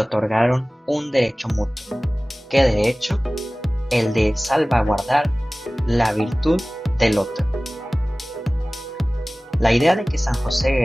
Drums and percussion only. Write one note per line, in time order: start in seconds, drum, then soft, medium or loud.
1.50 kick loud
1.77 open hi-hat medium
2.03 kick loud
2.30 open hi-hat medium
2.57 kick loud
2.84 open hi-hat medium
3.11 kick loud
3.38 open hi-hat medium
3.64 kick loud
3.91 open hi-hat medium
4.18 kick loud
4.45 open hi-hat medium
4.71 kick loud
4.98 open hi-hat medium
5.25 kick loud
5.52 open hi-hat medium
5.78 kick loud
6.05 open hi-hat medium
6.32 kick loud
6.59 open hi-hat medium
6.86 kick loud
7.12 open hi-hat medium
7.39 kick loud
7.66 open hi-hat medium
7.93 kick loud
8.20 open hi-hat medium
8.46 kick loud
8.73 open hi-hat medium
9.00 kick loud
9.27 open hi-hat medium
9.53 kick loud
9.80 open hi-hat medium
10.07 kick loud
10.34 open hi-hat medium
10.61 kick loud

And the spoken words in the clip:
otorgaron un derecho mutuo. ¿Qué derecho? El de salvaguardar la virtud del otro. La idea de que San José